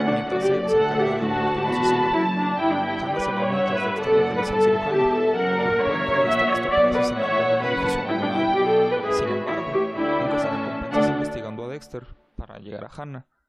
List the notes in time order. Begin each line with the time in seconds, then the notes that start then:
Already playing: D2 F#5
0.07 D4
0.30 F#1 F#2 F#4 D5
0.43 G4
0.66 A4
0.75 D2 F#5
1.00 G4 E5
1.22 D2 D3 F#4 F#5 A5
1.57 G4
1.68 E1 E2 F#4 B5
2.14 F#1 F#2 E4 A5
2.37 D4
2.60 G1 G2 E4 G5
2.72 D4
2.83 E4
3.06 G2 G3 G4 D5
3.19 B4
3.42 C#5
3.52 G1 G2 E5 F#5
3.76 B4 E5
3.99 F#1 F#2 A4 D5 F#5
4.37 B4
4.45 G1 G2 A4 D5 A5
4.69 E5
4.91 E1 E2 G4
5.13 A4
5.36 F#1 F#2 A#4 F#5
5.58 D5
5.80 G1 G2 A#4 C#5 E5
6.26 A#1 A#2 C#5 E5 F#5
6.49 C#5
6.71 B1 B2 D5 F#5
6.94 B4
7.17 A1 A2 C#5 E5
7.62 F#1 F#2 B4 F#5 B5
7.86 A5
8.08 G1 G2 E4 G5
8.22 D4
8.32 E4
8.54 B1 B2 G4 D5
8.69 A4
8.91 B4
9.01 G#1 G#2 G#4 B4 E5
9.25 F#4
9.48 A1 A2 E4 C#5 E5
9.72 G4
9.96 D2 D3 E4 D5 G5
10.29 D4
10.42 A1 A2 C#4 E5 A5
10.92 D2 D3 D4 A4 D5 F#5